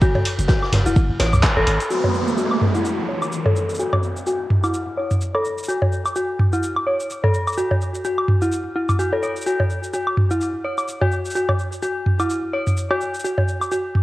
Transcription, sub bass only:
0.15 F#1
0.39 F#1
0.72 F#1
0.86 E1
1.09 F#1
1.20 A1
1.33 C#2
1.57 A1
1.67 G#1

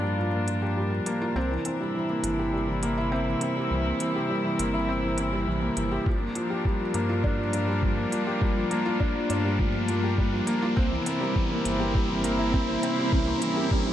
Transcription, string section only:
Already playing: G3 D4 F4 A#4
1.36 C3
1.53 C4
1.80 E4
6.06 G3
6.14 D4
6.33 F4
6.39 A#4
10.76 C3
10.81 C4
10.88 E4

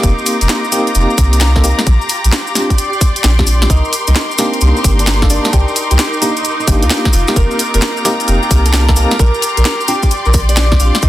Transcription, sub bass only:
0.03 F1
0.41 F1
0.95 F1
1.18 C2
1.87 A#1
2.24 A#1
3.24 A#1
3.70 C2
4.08 C2
4.61 C2
4.84 G1
5.53 C2
5.91 C2
6.68 G1
6.82 D#2
7.13 F1
7.36 F1
7.74 F1
8.28 F1
8.51 C2
9.20 A#1
9.57 A#1
10.26 A#1
10.80 A#1
11.03 C2

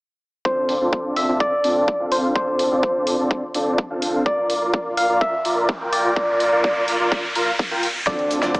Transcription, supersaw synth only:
0.45 C4 D4 F4 A4 D5
0.81 C4 D4 F4 A4 D5
1.28 C4 D4 F4 A4 D5
1.64 C4 D4 F4 A4 D5
2.00 C4 D4 F4 A4 F5
2.35 C4 D4 F4 A4 D5
2.71 C4 D4 F4 A4 D5
3.19 C4 D4 F4 A4 D5
3.54 C4 D4 F4 A4 D5
3.90 C4 D4 F4 A4 F5
4.62 F4 A#4 D5
5.09 F4 A#4 D5
5.45 F4 A#4 D5
5.81 F4 A#4 G5
6.16 F4 D5
6.52 F4 A#4 D5
7.00 F4 A#4 D5
7.35 F4 A#4 F5
7.71 F4 A#4 G5
8.07 C4 D4 F4 A4 D5
8.43 C4 D4 F4 A4 D5

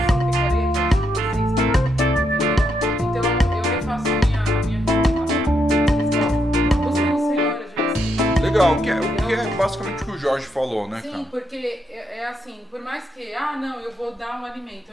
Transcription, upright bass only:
0.09 C2
0.50 D2
0.92 G#1
1.33 A1
1.74 C2
2.16 D2
2.58 A1
2.99 A#1
3.40 F2
3.81 D2
4.22 G#1
4.63 A1
5.46 D2
5.88 A1
6.29 A#1
6.71 F2
7.95 A1
8.37 C2
8.77 D2
9.19 A1
9.60 A#1
10.02 C2
10.42 D2
10.84 C#2

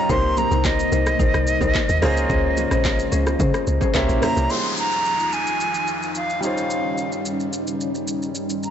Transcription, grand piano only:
Already playing: G3 C#4 D#4 F4 D#5
0.09 A#3 C4 D#4 G4 C5
2.02 A#3 C#4 F4 G#4 C5
3.94 A#3 C#4 E4 G4 C5
4.22 A#3 C#4 E4 G4 C5
4.48 G#3 D#4 F4
4.52 G3 C5
6.41 G3 C#4 D#4
6.45 F4 C5

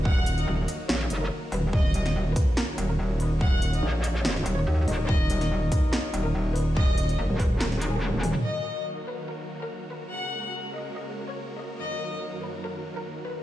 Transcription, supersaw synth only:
Already playing: D#3 F#3 A#3 F#4 A#4
1.73 C#5
8.44 D#3 F#3 A#3 F#4 A#4
10.12 C#3 G#3 A#3
11.80 F#2 D#3 F#3

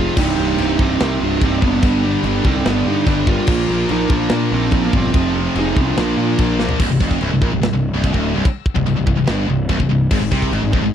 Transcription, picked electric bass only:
0.17 C1
0.37 C1
0.58 C1
0.79 C1
1.01 C2
1.21 C1
1.42 C1
1.62 F#1
1.83 G1
2.23 G1
2.44 C2
2.65 G1
2.86 G2
3.06 G1
3.48 A#1
3.69 A#1
3.89 A#1
4.10 A#1
4.31 A#2
4.51 A#1
4.71 A#1
4.93 G1
5.14 F1
5.55 F1
5.76 C2
5.97 A#1
6.17 A#2
6.39 A#1
6.80 C1
6.90 C1
7.00 F1
7.21 C1
7.31 C1
7.42 A#1
7.52 C1
7.62 C1
7.72 C1
7.93 C1
8.14 D1
8.36 C1
8.45 muted picked electric bass stroke
8.76 C1
8.87 C1
8.99 C1
9.07 C1
9.18 C1
9.28 G1
9.48 C1
9.69 C1
9.80 C1
9.90 C1
10.11 G#1
10.21 G#1
10.32 C2
10.51 G#1
10.62 G#1
10.73 F1
10.81 G#1

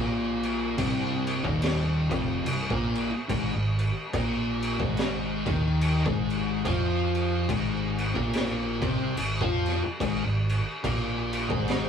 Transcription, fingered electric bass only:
Already playing: A#1
0.79 C1
1.45 D#1
2.11 F1
2.45 C1
2.71 A#1
3.12 muted fingered electric bass stroke
3.30 G#1
3.54 G#1
4.14 A#1
4.80 G#1
5.47 D#2
6.06 G#1
6.66 F2
7.49 G#1
8.16 A#1
8.82 C2
9.17 G#1
9.41 F2
9.83 muted fingered electric bass stroke
10.01 G#1
10.25 G#1
10.84 A#1
11.50 G#1

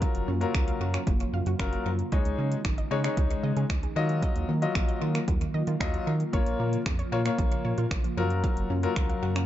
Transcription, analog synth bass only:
0.15 F#1
0.28 F#2
0.55 C#2
0.81 F#2
1.07 F#1
1.33 F#2
1.46 F#2
1.59 F#1
1.86 F#2
2.12 C#2
2.25 C#2
2.38 C#3
2.65 G#1
2.91 C#3
3.17 C#2
3.44 C#3
3.57 C#3
3.70 C#2
3.96 D#3
4.36 D#2
4.49 D#3
4.75 A#1
5.02 D#3
5.28 D#2
5.54 D#3
5.67 D#3
5.80 D#2
6.07 D#3
6.33 A#1
6.46 A#1
6.60 A#2
6.86 F2
7.12 A#2
7.39 A#1
7.65 A#2
7.78 A#2
7.91 A#1
8.17 F#2
8.57 F#1
8.70 F#2
8.96 C#2
9.23 F#2

